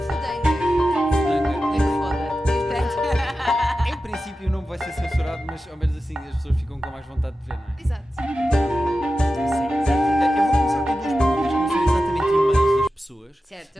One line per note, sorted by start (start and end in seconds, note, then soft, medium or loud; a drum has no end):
0.00 0.10 G4 medium
0.00 0.11 A#4 medium
0.00 0.10 D5 medium
0.00 0.10 A#5 medium
0.10 0.28 A#4 medium
0.10 0.27 D5 medium
0.10 0.27 G5 medium
0.10 0.27 A#5 medium
0.10 bombo rim medium
0.10 bombo low soft
0.28 0.45 A#4 medium
0.28 0.44 D5 soft
0.28 0.44 A#5 medium
0.43 0.50 D#4 medium
0.43 0.78 G4 medium
0.43 0.77 C5 medium
0.43 0.77 D#5 medium
0.43 0.77 G5 medium
0.43 0.51 A#5 loud
0.43 0.78 C6 medium
0.43 bombo low medium
0.43 shaker medium
0.59 0.95 F4 medium
0.59 0.95 A#5 loud
0.77 0.95 C5 medium
0.77 0.94 D#5 medium
0.77 0.94 G5 medium
0.77 0.94 C6 medium
0.77 bombo low soft
0.93 1.28 D#4 medium
0.93 1.11 C5 soft
0.93 1.12 D#5 medium
0.93 0.98 A5 medium
0.93 1.12 C6 medium
0.97 1.27 G5 medium
1.11 1.45 G4 medium
1.11 1.43 C5 medium
1.11 1.44 D#5 medium
1.11 1.43 G5 medium
1.11 1.45 C6 medium
1.11 bombo low medium
1.11 shaker medium
1.25 1.54 D4 medium
1.25 1.53 F5 medium
1.44 1.61 C5 medium
1.44 1.61 D#5 medium
1.44 1.61 G5 medium
1.44 1.60 C6 medium
1.44 bombo rim soft
1.44 bombo low soft
1.53 1.62 F4 soft
1.53 1.60 A#5 medium
1.59 2.28 D4 medium
1.59 1.79 D#5 soft
1.59 2.27 G5 medium
1.59 1.78 C6 medium
1.63 1.79 C5 medium
1.78 2.12 G4 medium
1.78 2.12 A#4 medium
1.78 2.12 D5 medium
1.78 2.11 G5 medium
1.78 2.12 A#5 medium
1.78 bombo low medium
1.78 shaker medium
2.11 2.29 A#4 medium
2.11 2.29 D5 medium
2.11 2.29 G5 medium
2.11 2.28 A#5 medium
2.11 bombo rim soft
2.11 bombo low soft
2.30 2.46 A#4 soft
2.30 2.46 D5 medium
2.30 2.46 A#5 medium
2.45 2.80 G4 medium
2.45 2.79 A#4 medium
2.45 2.80 D5 medium
2.45 2.79 G5 medium
2.45 2.80 A#5 medium
2.45 bombo low medium
2.45 shaker medium
2.79 2.97 A#4 medium
2.79 2.96 D5 medium
2.79 2.96 G5 medium
2.79 2.96 A#5 medium
2.79 bombo rim soft
2.79 bombo low medium
2.97 3.14 A#4 soft
2.97 3.14 D5 medium
2.97 3.13 A#5 medium
3.12 3.23 D5 medium
3.12 3.24 G5 medium
3.12 bombo low medium
3.45 4.10 F5 medium
3.45 4.16 A#5 medium
3.45 bombo rim soft
3.63 bombo low soft
3.79 bombo low medium
4.13 4.77 D5 medium
4.13 4.80 G5 medium
4.13 bombo rim soft
4.47 bombo low medium
4.81 4.89 C5 medium
4.81 4.88 F5 medium
4.81 bombo rim soft
4.89 4.96 F5 soft
4.97 5.03 F5 medium
4.97 bombo low soft
5.04 5.10 F5 medium
5.11 5.18 F5 medium
5.11 bombo low medium
5.19 5.25 F5 soft
5.27 5.32 F5 medium
5.33 5.40 F5 soft
5.49 bombo rim soft
5.83 bombo low medium
6.16 bombo rim soft
6.33 bombo low medium
6.50 bombo low medium
6.83 bombo rim medium
7.17 bombo low medium
7.51 bombo rim soft
7.51 bombo low soft
7.68 bombo low soft
7.85 bombo low medium
8.17 8.23 D4 medium
8.17 8.24 G5 medium
8.17 bombo rim soft
8.17 bombo low soft
8.22 8.28 C4 soft
8.22 8.28 F5 medium
8.26 8.34 D4 medium
8.26 8.34 G5 medium
8.35 8.52 C4 medium
8.35 8.55 F5 medium
8.51 8.68 D4 medium
8.51 8.86 G4 medium
8.51 8.85 A#4 medium
8.51 8.86 D5 medium
8.51 8.85 G5 medium
8.51 8.68 G5 loud
8.51 8.86 A#5 medium
8.51 bombo low medium
8.51 shaker medium
8.69 9.03 F4 medium
8.69 9.04 A#5 medium
8.86 9.02 A#4 medium
8.86 9.02 D5 medium
8.86 9.02 G5 medium
8.86 9.01 A#5 medium
9.02 9.35 D4 medium
9.02 9.19 A#4 soft
9.02 9.18 D5 soft
9.02 9.35 G5 medium
9.02 9.19 A#5 medium
9.18 9.53 G4 medium
9.18 9.52 A#4 medium
9.18 9.53 D5 medium
9.18 9.52 G5 medium
9.18 9.53 A#5 medium
9.18 bombo low medium
9.18 shaker medium
9.35 9.67 C4 medium
9.35 9.67 F5 medium
9.52 9.70 A#4 medium
9.52 9.69 D5 medium
9.52 9.69 G5 medium
9.52 9.68 A#5 medium
9.52 bombo rim soft
9.68 9.84 D4 medium
9.68 9.86 A#4 soft
9.68 9.86 D5 soft
9.68 9.85 G5 medium
9.68 9.86 A#5 medium
9.85 10.82 D4 medium
9.85 10.20 G4 medium
9.85 10.20 A#4 medium
9.85 10.20 D5 medium
9.85 10.19 G5 medium
9.85 10.84 G5 loud
9.85 10.20 A#5 medium
9.85 bombo low medium
9.85 shaker medium
10.20 10.36 A#4 medium
10.20 10.36 D5 medium
10.20 10.37 G5 medium
10.20 10.35 A#5 medium
10.36 10.52 A#4 soft
10.36 10.53 D5 medium
10.36 10.53 A#5 medium
10.53 10.87 G4 medium
10.53 10.86 A#4 medium
10.53 10.87 D5 medium
10.53 10.86 G5 medium
10.53 10.87 A#5 medium
10.53 bombo low medium
10.53 shaker medium
10.86 10.92 D4 medium
10.86 11.03 A#4 medium
10.86 11.03 D5 medium
10.86 11.04 G5 medium
10.86 10.93 G5 medium
10.86 11.03 A#5 medium
10.86 bombo rim soft
11.02 11.34 C4 medium
11.02 11.19 A#4 soft
11.02 11.20 D5 medium
11.02 11.34 F5 medium
11.02 11.20 A#5 medium
11.19 11.53 G4 medium
11.19 11.53 C5 medium
11.19 11.54 D#5 medium
11.19 11.52 G5 medium
11.19 11.53 C6 medium
11.19 bombo low medium
11.19 shaker medium
11.36 11.42 D#4 medium
11.36 11.42 G5 medium
11.43 11.50 C4 medium
11.43 11.51 F5 medium
11.48 11.69 D#4 medium
11.48 11.69 G5 medium
11.53 11.70 C5 medium
11.53 11.70 D#5 medium
11.53 11.70 G5 medium
11.53 11.69 C6 medium
11.70 12.22 F4 medium
11.70 11.87 C5 soft
11.70 11.86 D#5 soft
11.70 11.75 C6 loud
11.70 11.87 C6 medium
11.74 12.23 A#5 loud
11.86 12.21 G4 medium
11.86 12.21 C5 medium
11.86 12.20 D#5 medium
11.86 12.20 G5 medium
11.86 12.21 C6 medium
11.86 bombo low medium
11.86 shaker medium
12.20 12.53 G4 medium
12.20 12.37 C5 medium
12.20 12.37 D#5 medium
12.20 12.38 G5 medium
12.20 12.53 C6 loud
12.20 12.36 C6 medium
12.20 bombo rim medium
12.37 12.53 C5 soft
12.37 12.54 D#5 medium
12.37 12.54 C6 medium
12.54 12.87 G4 medium
12.54 12.87 C5 medium
12.54 12.87 D#5 medium
12.54 12.86 G5 medium
12.54 12.87 C6 loud
12.54 12.87 C6 medium
12.54 bombo low medium
12.54 shaker medium